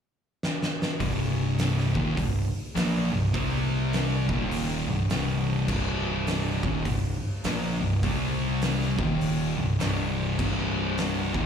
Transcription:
0.43 snare
0.63 snare
0.82 snare
0.99 C1 C2 G2 C3, kick, open hi-hat
1.59 snare, open hi-hat
1.78 snare
1.93 D#1 D#2 A#2 D#3, kick
2.16 C1 C2 G2, kick, open hi-hat
2.75 A#1 A#2 F3 A#3, snare, open hi-hat
3.11 C1 C2 G2
3.34 C2 C3 G3 C4, kick, open hi-hat
3.93 snare, open hi-hat
4.28 D#1 D#2 A#2 D#3, kick
4.51 open hi-hat
4.87 C1 C2 G2
5.10 C1 C2 G2 C3, snare, open hi-hat
5.68 C1 C2 G2 C3, kick, crash
6.27 snare, open hi-hat
6.63 D#1 D#2 A#2 D#3, kick
6.85 C1 C2 G2, kick, open hi-hat
7.44 A#1 A#2 F3 A#3, snare, open hi-hat
7.80 C1 C2 G2
8.03 C2 C3 G3 C4, kick, open hi-hat
8.62 snare, open hi-hat
8.82 snare
8.98 D#1 D#2 A#2 D#3, kick
9.21 open hi-hat
9.58 C1 C2 G2
9.80 C1 C2 G2 C3, snare, open hi-hat
10.38 C1 C2 G2 C3, kick, crash
10.98 snare, open hi-hat
11.33 D#1 D#2 A#2 D#3, kick

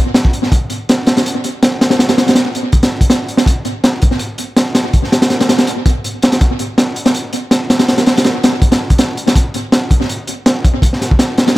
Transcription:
0.14 snare, closed hi-hat
0.25 kick
0.33 closed hi-hat
0.43 snare
0.52 kick, closed hi-hat
0.70 closed hi-hat
0.89 snare, closed hi-hat
1.07 snare, closed hi-hat
1.17 snare, closed hi-hat
1.26 closed hi-hat
1.44 closed hi-hat
1.63 snare, closed hi-hat
1.81 snare, closed hi-hat
1.90 snare, closed hi-hat
1.99 snare, closed hi-hat
2.09 snare, closed hi-hat
2.18 snare, closed hi-hat
2.28 snare, closed hi-hat
2.35 snare, closed hi-hat
2.55 closed hi-hat
2.72 kick, closed hi-hat
2.83 snare, closed hi-hat
3.01 kick, closed hi-hat
3.10 snare, closed hi-hat
3.29 closed hi-hat
3.37 snare, closed hi-hat
3.46 kick, closed hi-hat
3.65 closed hi-hat
3.84 snare, closed hi-hat
4.02 kick, closed hi-hat
4.11 snare
4.19 closed hi-hat
4.38 closed hi-hat
4.57 snare, closed hi-hat
4.75 snare, closed hi-hat
4.93 kick, closed hi-hat
5.04 snare
5.12 snare, closed hi-hat
5.22 snare, closed hi-hat
5.30 snare, closed hi-hat
5.41 snare, closed hi-hat
5.49 snare, closed hi-hat
5.58 snare, closed hi-hat
5.67 closed hi-hat
5.86 kick, closed hi-hat
6.04 closed hi-hat
6.22 snare, closed hi-hat
6.32 snare, closed hi-hat
6.41 kick, closed hi-hat
6.59 closed hi-hat
6.78 snare, closed hi-hat
6.96 closed hi-hat
7.06 snare, closed hi-hat
7.15 closed hi-hat
7.33 closed hi-hat
7.51 snare, closed hi-hat
7.70 snare, closed hi-hat
7.79 snare, closed hi-hat
7.88 snare, closed hi-hat
7.98 snare, closed hi-hat
8.06 snare, closed hi-hat
8.17 snare, closed hi-hat
8.24 snare, closed hi-hat
8.44 snare, closed hi-hat
8.62 kick, closed hi-hat
8.72 snare, closed hi-hat
8.90 kick, closed hi-hat
8.98 snare, closed hi-hat
9.17 closed hi-hat
9.27 snare, closed hi-hat
9.36 kick, closed hi-hat
9.54 closed hi-hat
9.72 snare, closed hi-hat
9.91 kick, closed hi-hat
10.01 snare
10.09 closed hi-hat
10.27 closed hi-hat
10.46 snare, closed hi-hat
10.65 kick, closed hi-hat
10.82 kick, closed hi-hat
10.93 snare
11.01 snare, closed hi-hat
11.11 kick
11.19 snare, closed hi-hat
11.38 snare, closed hi-hat
11.48 snare, closed hi-hat

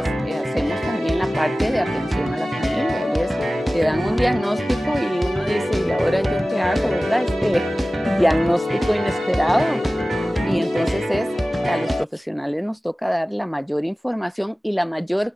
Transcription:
0.04 C2 E3 A3 C4 D4 E4 G4 A4 C5 E5, kick, closed hi-hat, muted conga
0.19 muted clean electric guitar stroke, high conga
0.30 G4, muted clean electric guitar stroke, open hi-hat, tambourine
0.43 C3 E4 A4 C5
0.55 G2, muted clean electric guitar stroke, kick, snare, closed hi-hat, tambourine
0.59 A4
0.70 E4 A4 C5, muted conga
0.81 E4 A4 C5, open hi-hat, tambourine, high conga, low conga
0.96 muted clean electric guitar stroke
1.07 G4, muted clean electric guitar stroke, kick, closed hi-hat, tambourine
1.22 C2, muted clean electric guitar stroke, snare, muted conga
1.33 C3 E4 A4 C5, open hi-hat, tambourine, high conga
1.48 E4 A4 C5
1.59 D2 G4 G5, muted clean electric guitar stroke, kick, snare, closed hi-hat, tambourine
1.73 E4 A4 C5, muted conga, low conga
1.85 A#1 E4 A4 D5, open hi-hat, low conga
2.00 muted clean electric guitar stroke
2.11 B1 D3 A3 B3 D4 F#4 A4 B4 F#5, kick, closed hi-hat, tambourine, muted conga
2.26 muted clean electric guitar stroke, muted conga, high conga
2.37 A3 D4 F#4, muted clean electric guitar stroke, open hi-hat, tambourine
2.52 B2 D4 A4 B4
2.61 A2 E5 F#5, muted clean electric guitar stroke, kick, snare, closed hi-hat, tambourine
2.76 D4 A4 B4 D5, muted conga
2.88 D4 A4 B4, open hi-hat, tambourine, high conga, low conga
3.02 D5, muted clean electric guitar stroke
3.12 E4 B4 E5, muted clean electric guitar stroke, kick, closed hi-hat, tambourine, muted conga
3.29 B1 D4 A4 B4, snare, muted conga
3.39 B2 D4 A4 B4, open hi-hat, tambourine, high conga
3.56 muted clean electric guitar stroke
3.66 muted clean electric guitar stroke, kick, snare, closed hi-hat, tambourine
3.81 D2 D4 A4 B4, muted conga, low conga
3.91 G1 G3 A3 B3 D4 F#4 D5, open hi-hat, tambourine, low conga
4.07 F#1, muted clean electric guitar stroke
4.18 G1 D4 F#4 B4, kick, closed hi-hat, muted conga
4.33 muted clean electric guitar stroke, muted conga, high conga
4.43 muted clean electric guitar stroke, open hi-hat, tambourine
4.58 G2 D4 F#4 B4
4.69 D2, muted clean electric guitar stroke, kick, snare, closed hi-hat, tambourine, muted conga
4.84 D4 F#4 B4, muted conga
4.94 D4 F#4 B4, open hi-hat, tambourine, high conga, low conga
5.10 muted clean electric guitar stroke
5.21 G4, kick, closed hi-hat, tambourine
5.35 G1, muted clean electric guitar stroke, muted conga
5.47 G2 D4 F#4 A4 B4, open hi-hat, tambourine, high conga
5.62 B4, muted clean electric guitar stroke
5.72 E2 A4, muted clean electric guitar stroke, kick, snare, closed hi-hat, tambourine, muted conga
5.88 D4 F#4 B4, low conga
5.99 D#1 D4 F#4 G4 D5, open hi-hat, tambourine, low conga
6.14 B4, muted clean electric guitar stroke
6.24 E1 E3 G3 D4 E4 F#4 G4 D5 E5 F#5, kick, closed hi-hat, tambourine, muted conga
6.39 muted clean electric guitar stroke, muted conga, high conga
6.50 D5, muted clean electric guitar stroke, open hi-hat, tambourine
6.64 E2 G4 B4 D5 F#5
6.76 D2 A4, muted clean electric guitar stroke, kick, snare, closed hi-hat, tambourine
6.91 G4 D5 F#5, muted conga
7.02 G4 D5 F#5, open hi-hat, tambourine, high conga, low conga
7.17 muted clean electric guitar stroke
7.27 G3 D4 F#4, kick, closed hi-hat, tambourine, muted conga
7.41 E1, muted clean electric guitar stroke, snare, muted conga
7.53 E2 G4 B4 D5 F#5, open hi-hat, tambourine, high conga
7.68 muted clean electric guitar stroke
7.78 muted clean electric guitar stroke, kick, snare, closed hi-hat, tambourine, muted conga
7.93 D2 G4 D5 F#5, muted conga, low conga
8.04 A#1 G4 D5 G5, open hi-hat, low conga
8.19 B1, muted clean electric guitar stroke
8.29 C2 G3 A3 C4 D4 E4 F#4 A4 B4 C5 F#5, kick, closed hi-hat
8.44 muted clean electric guitar stroke, muted conga, high conga
8.55 A4, muted clean electric guitar stroke, open hi-hat, tambourine
8.69 C3 E4 A4 C5
8.81 G2, muted clean electric guitar stroke, kick, snare, closed hi-hat, tambourine
8.95 E4 A4 C5, muted conga
9.05 E4 A4 B4 C5, open hi-hat, tambourine, high conga, low conga
9.21 muted clean electric guitar stroke
9.34 A3 D4 E4 C5, kick, closed hi-hat, tambourine, muted conga
9.46 C2 A4, muted clean electric guitar stroke, snare, muted conga
9.58 C3 E4 A4 C5, open hi-hat, tambourine, high conga
9.73 G4, muted clean electric guitar stroke
9.83 D2 A4, muted clean electric guitar stroke, kick, snare, closed hi-hat, tambourine, muted conga
9.98 E4 A4 C5, muted conga, low conga
10.09 A#1 E4 A4 B4 D5, open hi-hat, tambourine, low conga
10.24 A4, muted clean electric guitar stroke
10.35 B1 D3 A3 B3 D4 E4 F#4 A4 B4 E5, kick, closed hi-hat, muted conga
10.50 muted clean electric guitar stroke, muted conga, high conga
10.61 A4, muted clean electric guitar stroke, open hi-hat, tambourine
10.75 B2 D4 A4 B4
10.87 A2, kick, snare, closed hi-hat, tambourine
11.02 D4 A4 B4
11.13 D4 A4 B4, open hi-hat, tambourine, high conga, low conga
11.27 muted clean electric guitar stroke
11.37 D4 D5, kick, closed hi-hat, tambourine
11.52 B1, muted clean electric guitar stroke, snare, muted conga
11.64 B2 D4 A4 B4 F#5, open hi-hat, tambourine, high conga
11.80 muted clean electric guitar stroke
11.87 E5, muted clean electric guitar stroke, kick, snare, closed hi-hat, tambourine, muted conga

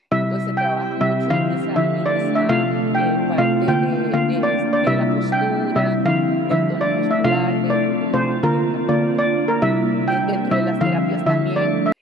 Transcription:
0.11 C3 G3 C4 E4 G4 E5
0.57 G5
1.00 C3 G3 E4 E5
1.30 D3 F3 A3 D4 E4 A4 F5
1.75 D3 F3 E4 E5
2.06 D5
2.35 E5
2.49 C3 A3 C4 F4 F5
2.95 G5
3.38 C3 A3 F4 F5
3.68 D3 A#3 D4 F4 G5
4.13 D3 A#3 F4 F5
4.43 D5
4.73 D5
4.86 C3 G3 C4 E4 E5
5.32 G5
5.76 C3 G3 E4 E5
6.05 D3 F3 A3 D4 E4 A4 F5
6.51 D3 F3 E4 E5
6.81 D5
7.11 E5
7.24 C3 A3 C4 F4 F5
7.70 D5
8.13 C3 A3 F4 C5
8.43 D3 A#3 D4 F4 A#4
8.88 D3 A#3 F4 D5
9.18 D5
9.48 A#4
9.62 C3 G3 C4 E4 E5
10.08 G5
10.51 C3 G3 E4 E5
10.80 D3 F3 A3 D4 E4 A4 F5
11.26 D3 F3 E4 E5
11.56 D5
11.86 E5

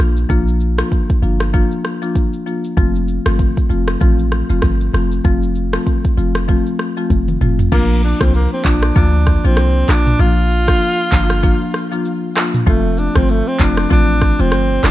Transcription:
0.00 A#1 F3 A#3 D4 F4, cross-stick
0.17 shaker
0.29 A#1 F3 A#3 D4 F4, kick, shaker
0.48 shaker
0.60 shaker
0.78 F3 A#3 D4 F4, cross-stick, shaker
0.92 kick, shaker
1.10 kick, shaker
1.22 G1 F3 A#3 D4 F4, shaker
1.40 cross-stick, shaker
1.53 F3 A#3 D4 F4, kick, shaker
1.72 shaker
1.85 cross-stick, shaker
2.02 F3 A#3 D4 F4, shaker
2.15 kick, shaker
2.33 shaker
2.46 F3 A#3 D4 F4, shaker
2.64 shaker
2.77 F1 F3 A3 C4 F4, kick, shaker
2.96 shaker
3.08 shaker
3.26 G1 F3 A3 C4 F4, cross-stick, shaker
3.39 kick, shaker
3.57 kick, shaker
3.70 F1 F3 A3 C4 F4, shaker
3.88 cross-stick, shaker
4.01 A1 F3 A3 C4 F4, kick, shaker
4.19 shaker
4.32 cross-stick, shaker
4.50 F1 F3 A3 C4 F4, shaker
4.62 G1, kick, cross-stick, shaker
4.80 shaker
4.93 F1 F3 A3 C4 F4, cross-stick, shaker
5.12 shaker
5.24 F1 F3 A3 C4 F4, kick, shaker
5.43 shaker
5.55 shaker
5.73 F3 A3 C4 F4, cross-stick, shaker
5.87 kick, shaker
6.04 kick, shaker
6.17 F1 F3 A3 C4 F4, shaker
6.35 cross-stick, shaker
6.48 F3 A3 C4 F4, kick, shaker
6.66 shaker
6.79 cross-stick, shaker
6.97 F3 A3 C4 F4, shaker
7.10 F1, kick, high tom, shaker
7.28 mid tom, shaker
7.41 F1 F3 A3 C4 F4, mid tom, shaker
7.59 floor tom, shaker
7.72 A#1 F3 A#3 D4 F4, kick, crash, shaker
8.03 D4, shaker
8.21 C2 F3 A#3 C4 D4 F4, kick, cross-stick, shaker
8.34 A#3, shaker
8.53 C4
8.65 A#1 F3 A#3 D4 F4, kick, clap, open hi-hat, shaker
8.83 cross-stick, shaker
8.95 D2 F3 A#3 D4 F4, kick, shaker
9.27 kick, cross-stick, shaker
9.44 A#1 F3 A#3 C4 D4 F4, shaker
9.57 C2, cross-stick, shaker
9.88 A#1 F3 A#3 D4 F4, cross-stick, clap, open hi-hat, shaker
10.07 mid tom, shaker
10.19 A#1 F3 A#3 D4 F4, shaker
10.50 shaker
10.68 F3 A#3 D4 F4, kick, cross-stick, shaker
10.81 shaker
11.12 G1 F3 A#3 D4 F4, kick, clap, open hi-hat, shaker
11.30 cross-stick, shaker
11.43 F3 A#3 D4 F4, kick, shaker
11.74 cross-stick, shaker
11.92 F3 A#3 D4 F4, shaker
12.05 shaker
12.36 F3 A#3 D4 F4, cross-stick, clap, open hi-hat, shaker
12.54 mid tom, shaker
12.67 F1 F3 A3 C4 F4, kick, shaker
12.98 D4, shaker
13.15 G1 F3 A3 C4 F4, kick, cross-stick, shaker
13.29 A3, shaker
13.48 C4
13.59 F1 F3 A3 C4 D4 F4, kick, clap, open hi-hat, shaker
13.77 cross-stick, shaker
13.90 A1 F3 A3 C4 D4 F4, kick, shaker
14.21 kick, cross-stick, shaker
14.39 F1 F3 A3 C4 F4, shaker
14.52 G1, cross-stick, shaker
14.83 F1 F3 A3 C4 D4 F4, cross-stick, clap, open hi-hat, shaker

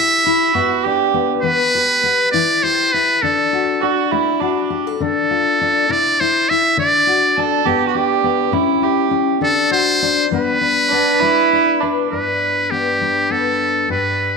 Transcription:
Already playing: C3 E4 G4 E5
0.25 E4
0.54 G2 B3 F#4
0.84 D4 G4
1.14 B3
1.42 E3 B3 B4
1.75 G4
2.03 B3
2.32 E3 E4 D5
2.63 G4 C5
2.93 E4 B4
3.22 D3 D4 A4
3.53 F#4
3.81 D4 F#4
4.11 A3 E4
4.40 D4 F#4
4.70 G4
4.87 A4
5.00 D3 D4 A4
5.31 F4
5.61 D4
5.89 C3 E4 D5
6.20 E4 C5
6.49 E4 E5
6.77 D3 D4 D5
7.07 F#4
7.36 D4 A4
7.65 G2 B3 G4
7.88 F#4
7.95 D4 G4
8.24 B3
8.52 A2 C#4 E4
8.82 E4 G4
9.11 C#4
9.41 D3 D4 A4
9.71 F#4 C5
10.02 D4
10.31 G2 G3 B3 D4 B4
10.61 D4
10.89 B3 D4
11.20 G3 E4
11.53 D4
11.80 D4 B4
12.12 G2 D4 B4
12.71 B3 D4 G4
13.01 G3
13.30 B3 A4
13.89 G2 G4 B4

